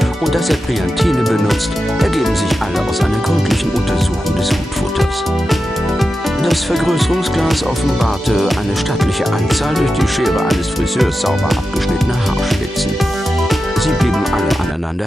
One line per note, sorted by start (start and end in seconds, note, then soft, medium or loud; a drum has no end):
0.00 0.11 B1 loud
0.00 0.11 F#3 medium
0.00 0.11 B3 medium
0.00 0.11 D4 medium
0.00 0.11 A4 medium
0.00 2.97 A4 medium
0.00 0.99 D5 medium
0.00 0.99 F#5 medium
0.00 0.97 B5 medium
0.00 kick loud
0.00 closed hi-hat medium
0.14 closed hi-hat soft
0.26 0.36 B1 medium
0.26 0.73 F#3 medium
0.26 0.73 B3 medium
0.26 0.73 D4 medium
0.26 0.73 A4 medium
0.26 closed hi-hat medium
0.39 closed hi-hat soft
0.51 0.70 B1 medium
0.51 kick loud
0.51 snare loud
0.51 closed hi-hat medium
0.64 closed hi-hat soft
0.76 0.86 B1 medium
0.76 1.23 E3 medium
0.76 1.23 A3 medium
0.76 1.23 C#4 medium
0.76 1.23 A4 medium
0.76 closed hi-hat medium
0.89 closed hi-hat soft
0.99 1.11 A1 loud
0.99 1.52 A4 loud
0.99 2.99 C#5 medium
0.99 2.99 E5 medium
0.99 2.99 C#6 medium
0.99 kick loud
0.99 closed hi-hat medium
1.14 closed hi-hat soft
1.26 1.45 A2 loud
1.26 1.73 E3 medium
1.26 1.73 A3 medium
1.26 1.73 C#4 medium
1.26 1.73 A4 medium
1.26 closed hi-hat medium
1.39 closed hi-hat soft
1.50 1.70 A1 medium
1.50 2.02 B4 loud
1.50 kick loud
1.50 snare loud
1.50 closed hi-hat medium
1.64 closed hi-hat soft
1.76 1.95 A1 medium
1.76 1.87 E3 medium
1.76 1.87 A3 medium
1.76 1.87 C#4 medium
1.76 1.87 A4 medium
1.76 closed hi-hat medium
1.88 2.11 E3 medium
1.88 2.11 A3 medium
1.88 2.11 C#4 medium
1.88 2.11 A4 loud
1.88 closed hi-hat soft
1.99 2.11 A1 loud
1.99 2.26 A4 loud
1.99 kick loud
1.99 closed hi-hat medium
2.14 closed hi-hat soft
2.24 2.36 A1 medium
2.24 2.73 E3 medium
2.24 2.73 A3 medium
2.24 2.73 C#4 medium
2.24 2.77 E4 medium
2.24 2.73 A4 loud
2.24 closed hi-hat medium
2.39 closed hi-hat soft
2.51 2.70 A1 medium
2.51 kick loud
2.51 snare loud
2.51 closed hi-hat medium
2.64 closed hi-hat soft
2.75 2.86 A1 medium
2.75 3.23 G3 medium
2.75 3.23 B3 medium
2.75 3.23 D4 medium
2.75 3.01 F#4 medium
2.75 3.23 B4 medium
2.75 closed hi-hat medium
2.89 closed hi-hat soft
3.00 3.11 G1 loud
3.00 3.96 G4 medium
3.00 6.97 G4 medium
3.00 4.99 B4 medium
3.00 4.99 D5 medium
3.00 8.97 B5 medium
3.00 kick loud
3.00 closed hi-hat medium
3.14 closed hi-hat soft
3.26 3.45 G2 loud
3.26 3.73 G3 medium
3.26 3.73 B3 medium
3.26 3.73 D4 medium
3.26 3.73 B4 medium
3.26 closed hi-hat medium
3.39 closed hi-hat soft
3.51 3.70 G1 medium
3.51 kick loud
3.51 snare loud
3.51 closed hi-hat medium
3.64 closed hi-hat soft
3.76 3.95 G1 medium
3.76 3.87 G3 medium
3.76 3.87 B3 medium
3.76 3.87 D4 medium
3.76 3.87 B4 medium
3.76 closed hi-hat medium
3.89 4.11 G3 medium
3.89 4.11 B3 medium
3.89 4.11 D4 medium
3.89 4.11 B4 loud
3.89 closed hi-hat soft
4.01 4.20 G1 medium
4.01 kick loud
4.01 closed hi-hat medium
4.14 closed hi-hat soft
4.26 4.45 G1 loud
4.26 4.37 G3 medium
4.26 4.37 B3 medium
4.26 4.37 D4 medium
4.26 4.37 B4 medium
4.26 closed hi-hat medium
4.39 4.61 G3 medium
4.39 4.61 B3 medium
4.39 4.61 D4 medium
4.39 4.61 D5 medium
4.39 closed hi-hat soft
4.51 4.61 G2 medium
4.51 kick loud
4.51 snare loud
4.51 closed hi-hat medium
4.64 closed hi-hat soft
4.76 4.86 G1 medium
4.76 4.90 G3 medium
4.76 4.90 B3 medium
4.76 4.90 D4 medium
4.76 4.90 D5 medium
4.76 closed hi-hat medium
4.89 closed hi-hat soft
4.99 5.11 E1 loud
4.99 5.47 G4 loud
4.99 6.99 B4 medium
4.99 6.99 E5 medium
4.99 kick loud
4.99 closed hi-hat medium
5.14 closed hi-hat soft
5.26 5.45 E2 medium
5.26 5.73 G3 medium
5.26 5.73 B3 medium
5.26 5.73 E4 medium
5.26 5.73 B4 medium
5.26 closed hi-hat medium
5.39 closed hi-hat soft
5.49 5.70 E1 medium
5.49 6.02 A4 loud
5.49 kick loud
5.49 snare loud
5.49 closed hi-hat medium
5.64 closed hi-hat soft
5.76 5.95 E1 medium
5.76 5.87 G3 medium
5.76 5.87 B3 medium
5.76 5.87 E4 medium
5.76 5.87 B4 medium
5.76 closed hi-hat medium
5.89 6.11 G3 medium
5.89 6.11 B3 medium
5.89 6.11 E4 medium
5.89 6.11 B4 loud
5.89 closed hi-hat soft
5.99 6.11 E1 loud
5.99 6.23 G4 loud
5.99 kick loud
5.99 closed hi-hat medium
6.14 closed hi-hat soft
6.24 6.36 E1 medium
6.24 6.73 G3 medium
6.24 6.73 B3 medium
6.24 6.77 D4 medium
6.24 6.73 E4 medium
6.24 6.73 B4 loud
6.24 closed hi-hat medium
6.39 closed hi-hat soft
6.51 6.70 E1 medium
6.51 kick loud
6.51 snare loud
6.51 closed hi-hat medium
6.64 closed hi-hat soft
6.74 6.86 E1 medium
6.74 7.23 F#3 medium
6.74 7.23 B3 medium
6.74 7.23 D4 medium
6.74 7.01 E4 medium
6.74 7.23 A4 medium
6.74 closed hi-hat medium
6.89 closed hi-hat soft
6.99 7.11 B1 medium
6.99 7.96 F#4 medium
6.99 10.97 A4 medium
6.99 8.99 D5 medium
6.99 8.99 F#5 medium
6.99 kick loud
6.99 closed hi-hat medium
7.14 closed hi-hat soft
7.26 7.45 F#1 loud
7.26 7.73 F#3 medium
7.26 7.73 B3 medium
7.26 7.73 D4 medium
7.26 7.73 A4 medium
7.26 closed hi-hat medium
7.39 closed hi-hat soft
7.51 7.70 B1 medium
7.51 kick loud
7.51 snare loud
7.51 closed hi-hat medium
7.64 closed hi-hat soft
7.76 7.95 B1 medium
7.76 7.87 F#3 medium
7.76 7.87 B3 medium
7.76 7.87 D4 medium
7.76 7.87 A4 medium
7.76 closed hi-hat medium
7.89 8.11 F#3 medium
7.89 8.11 B3 medium
7.89 8.11 D4 medium
7.89 8.11 A4 loud
7.89 closed hi-hat soft
8.01 8.11 B1 medium
8.01 kick loud
8.01 closed hi-hat medium
8.14 closed hi-hat soft
8.26 8.36 B1 medium
8.26 8.73 F#3 medium
8.26 8.73 B3 medium
8.26 8.73 D4 medium
8.26 8.73 A4 loud
8.26 closed hi-hat medium
8.39 closed hi-hat soft
8.51 8.70 B1 medium
8.51 kick loud
8.51 snare loud
8.51 closed hi-hat medium
8.64 closed hi-hat soft
8.76 8.86 B1 medium
8.76 9.23 E3 medium
8.76 9.23 A3 medium
8.76 9.23 C#4 medium
8.76 9.23 A4 medium
8.76 closed hi-hat medium
8.89 closed hi-hat soft
9.00 9.11 A1 loud
9.00 9.52 G4 medium
9.00 10.99 C#5 medium
9.00 10.99 E5 medium
9.00 10.99 C#6 medium
9.00 kick loud
9.00 closed hi-hat medium
9.13 closed hi-hat soft
9.26 9.45 A2 loud
9.26 9.73 E3 medium
9.26 9.73 A3 medium
9.26 9.73 C#4 medium
9.26 9.73 A4 medium
9.26 closed hi-hat medium
9.39 closed hi-hat soft
9.50 9.70 A1 medium
9.50 9.76 A4 medium
9.50 kick loud
9.50 snare loud
9.50 closed hi-hat medium
9.64 closed hi-hat soft
9.75 9.95 A1 medium
9.75 9.87 E3 medium
9.75 9.87 A3 medium
9.75 9.87 C#4 medium
9.75 10.01 F#4 medium
9.75 9.87 A4 medium
9.75 closed hi-hat medium
9.88 10.11 E3 medium
9.88 10.11 A3 medium
9.88 10.11 C#4 medium
9.88 10.11 A4 loud
9.88 closed hi-hat soft
10.00 10.11 A1 loud
10.00 10.24 G4 medium
10.00 kick loud
10.00 closed hi-hat medium
10.13 closed hi-hat soft
10.25 10.36 A1 medium
10.25 10.73 E3 medium
10.25 10.73 A3 medium
10.25 10.73 C#4 medium
10.25 11.03 A4 loud
10.25 10.73 A4 loud
10.25 closed hi-hat medium
10.39 closed hi-hat soft
10.51 10.70 A1 medium
10.51 kick loud
10.51 snare loud
10.51 closed hi-hat medium
10.63 closed hi-hat soft
10.76 10.86 A1 medium
10.76 11.23 G3 medium
10.76 11.23 B3 medium
10.76 11.23 D4 medium
10.76 11.23 B4 medium
10.76 closed hi-hat medium
10.88 closed hi-hat soft
10.99 11.11 G1 loud
10.99 14.73 G4 medium
10.99 12.46 B4 loud
10.99 14.73 B4 medium
10.99 12.99 D5 medium
10.99 14.73 B5 medium
10.99 kick loud
10.99 closed hi-hat medium
11.14 closed hi-hat soft
11.26 11.45 G2 loud
11.26 11.73 G3 medium
11.26 11.73 B3 medium
11.26 11.73 D4 medium
11.26 11.73 B4 medium
11.26 closed hi-hat loud
11.38 closed hi-hat soft
11.51 11.70 G1 medium
11.51 kick loud
11.51 snare loud
11.51 closed hi-hat medium
11.64 closed hi-hat soft
11.76 11.95 G1 medium
11.76 11.87 G3 medium
11.76 11.87 B3 medium
11.76 11.87 D4 medium
11.76 11.87 B4 medium
11.76 closed hi-hat medium
11.88 12.11 G3 medium
11.88 12.11 B3 medium
11.88 12.11 D4 medium
11.88 12.11 B4 loud
11.88 closed hi-hat soft
12.01 12.20 G1 medium
12.01 kick loud
12.01 closed hi-hat medium
12.14 closed hi-hat soft
12.26 12.45 G1 loud
12.26 12.37 G3 medium
12.26 12.37 B3 medium
12.26 12.37 D4 medium
12.26 12.37 B4 medium
12.26 closed hi-hat medium
12.38 12.61 G3 medium
12.38 12.61 B3 medium
12.38 12.61 D4 medium
12.38 12.61 D5 medium
12.38 closed hi-hat soft
12.51 12.61 G2 medium
12.51 kick loud
12.51 snare loud
12.51 closed hi-hat medium
12.64 closed hi-hat soft
12.76 12.86 G1 medium
12.76 12.90 G3 medium
12.76 12.90 B3 medium
12.76 12.90 D4 medium
12.76 12.90 D5 medium
12.76 closed hi-hat medium
12.89 closed hi-hat soft
13.00 13.11 E1 loud
13.00 13.08 E3 medium
13.00 13.47 G4 loud
13.00 14.73 E5 medium
13.00 kick loud
13.00 closed hi-hat medium
13.00 crash medium
13.13 13.21 G3 loud
13.13 closed hi-hat soft
13.26 13.45 E2 loud
13.26 13.33 B3 medium
13.26 closed hi-hat loud
13.38 13.45 E4 medium
13.38 closed hi-hat soft
13.50 13.70 E1 medium
13.50 13.55 B3 medium
13.50 14.02 A4 loud
13.50 kick loud
13.50 snare loud
13.50 closed hi-hat medium
13.63 13.70 G3 loud
13.63 closed hi-hat soft
13.76 13.95 E1 medium
13.76 13.80 E3 loud
13.76 closed hi-hat medium
13.88 13.96 G3 medium
13.88 closed hi-hat soft
14.00 14.11 E1 loud
14.00 14.08 B3 medium
14.00 14.24 G4 loud
14.00 kick loud
14.00 closed hi-hat medium
14.13 14.18 E4 loud
14.13 closed hi-hat soft
14.24 14.36 E1 medium
14.24 14.33 B3 medium
14.24 14.73 D4 medium
14.24 closed hi-hat medium
14.39 14.46 G3 medium
14.39 closed hi-hat soft
14.51 14.70 E1 medium
14.51 14.55 E3 medium
14.51 kick loud
14.51 snare loud
14.51 closed hi-hat medium
14.63 14.71 G3 medium
14.63 closed hi-hat soft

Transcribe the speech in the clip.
und dass er Priantine benutzt, ergeben sich alle aus einer gründlichen Untersuchung des Hutfutters. Das Vergrößerungsglas offenbarte eine stattliche Anzahl durch die Schere eines Friseurs sauber abgeschnittener Haarspitzen. Sie blieben alle aneinander